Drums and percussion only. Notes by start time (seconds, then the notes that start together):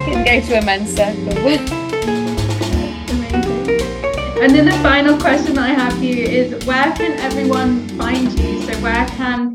0.13 ride
0.26 kick, hi-hat pedal, ride
0.48 snare
0.61 kick, ride
0.96 kick, hi-hat pedal, ride
1.31 kick, ride
1.54 ride
1.67 kick, hi-hat pedal, ride
1.89 ride
2.02 kick, ride
2.14 snare
2.26 snare
2.37 snare, hi-hat pedal
2.49 snare
2.61 snare
2.73 kick, crash
3.08 kick, snare, hi-hat pedal, ride
3.30 kick, ride
3.43 kick, ride
3.65 ride
3.79 kick, hi-hat pedal, ride
4.13 kick, ride
4.49 kick, hi-hat pedal, ride
4.70 snare, ride
5.07 snare
5.20 kick, hi-hat pedal, ride
5.32 snare
5.44 snare
5.55 kick, ride
5.77 snare
5.90 kick, hi-hat pedal, ride
6.12 ride
6.25 kick, ride
6.61 kick, hi-hat pedal, ride
6.83 ride
6.96 kick, ride
7.18 snare, ride
7.30 kick, hi-hat pedal, ride
7.43 snare
7.53 snare, ride
7.66 kick
7.89 ride
8.01 hi-hat pedal
8.13 snare
8.26 mid tom
8.37 kick, crash
8.60 snare
8.73 kick, hi-hat pedal, ride
8.95 ride
9.08 kick, ride